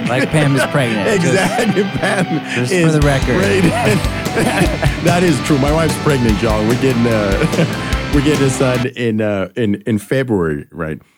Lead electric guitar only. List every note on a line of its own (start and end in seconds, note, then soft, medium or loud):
0.36 0.57 D4 medium
0.55 0.75 E4 medium
0.78 0.96 G4 loud
0.97 1.16 A4 loud
1.17 1.60 G4 loud
1.61 2.13 G4 medium
2.13 2.37 F#4 medium
3.64 3.82 B3 medium
3.88 4.07 D4 loud
4.08 4.25 E4 loud
4.28 4.64 F#4 loud
5.26 5.46 D4 medium
5.46 5.65 E4 medium
5.65 5.85 F#4 medium
5.88 6.26 A4 loud
6.90 7.28 C4 medium
7.31 7.71 D4 loud
7.71 8.13 C4 medium
8.14 8.55 C4 medium
8.55 8.74 D4 loud
8.75 8.83 E4 loud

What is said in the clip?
Like Pam is pregnant. Just- Exactly, Pam. just for the record. that is true. My wife's pregnant, y'all, and we're getting uh, we're getting a son in uh, in in February, right?